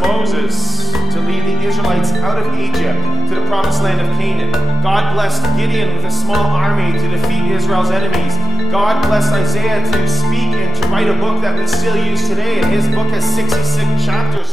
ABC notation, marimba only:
X:1
M:6/8
L:1/16
Q:3/8=67
K:Dm
V:1 name="Marimba"
A, G2 G,2 G2 G,2 G2 A, | A,2 A2 C2 A2 C2 A2 | A, F2 A,2 A2 A,2 A2 C | A,2 A2 A,2 A2 A,2 A2 |
A, F2 A,2 A2 A,2 A2 C | A,2 A2 A,2 A2 A,2 A2 | A, F2 A,2 A2 A,2 A2 C | A,2 A2 A,2 A2 A,2 A2 |]
V:2 name="Marimba" clef=bass
G,2 z4 G,6 | F,2 z4 F,6 | D,2 z4 D,6 | D,6 D,6 |
F,6 F,6 | D,6 D,6 | F,6 F,6 | D,6 D,6 |]